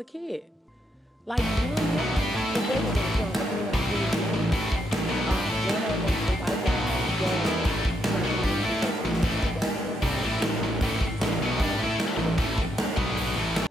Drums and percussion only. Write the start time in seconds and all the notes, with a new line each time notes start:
1.37 kick, open hi-hat
1.57 kick
1.77 snare, open hi-hat
2.16 kick, open hi-hat
2.55 snare, open hi-hat
2.66 snare
2.85 snare
2.95 kick, open hi-hat
3.14 kick
3.34 snare, open hi-hat
3.73 kick, open hi-hat
4.12 snare, open hi-hat
4.52 kick, open hi-hat
4.72 kick
4.92 snare, open hi-hat
5.31 kick, open hi-hat
5.69 snare, open hi-hat
5.80 snare
6.08 kick, open hi-hat
6.28 kick
6.47 snare, open hi-hat
6.67 kick
6.87 open hi-hat
7.25 snare
7.45 snare
7.64 kick, open hi-hat
7.85 kick
8.04 snare, open hi-hat
8.43 kick, open hi-hat
8.82 snare, open hi-hat
9.13 snare
9.22 kick, open hi-hat
9.43 kick
9.61 snare, open hi-hat
10.02 kick, open hi-hat
10.42 snare, open hi-hat
10.53 snare
10.81 kick, open hi-hat
11.01 kick
11.21 snare, open hi-hat
11.60 kick, open hi-hat
11.99 snare, open hi-hat
12.38 kick, open hi-hat
12.58 kick
12.78 snare, open hi-hat
12.97 kick
13.17 open hi-hat
13.56 snare, open hi-hat